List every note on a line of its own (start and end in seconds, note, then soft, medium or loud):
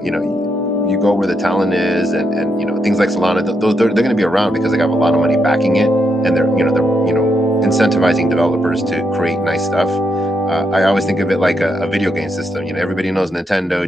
0.01 4.20 B2 soft
0.01 4.20 G#3 soft
0.01 1.15 D4 soft
0.01 4.20 D4 soft
1.13 3.83 E4 medium
4.37 8.74 A2 soft
4.37 5.41 A3 soft
4.37 5.41 C4 soft
4.37 4.94 E4 medium
4.92 5.45 D5 medium
5.43 8.80 A3 soft
5.43 8.80 C4 medium
5.43 6.53 C5 medium
6.52 7.09 B4 medium
7.07 7.65 A4 medium
7.63 8.22 G4 medium
8.20 8.78 F4 soft
8.77 13.00 G2 soft
8.77 13.04 B3 soft
8.77 13.04 D4 soft
8.77 12.19 G4 medium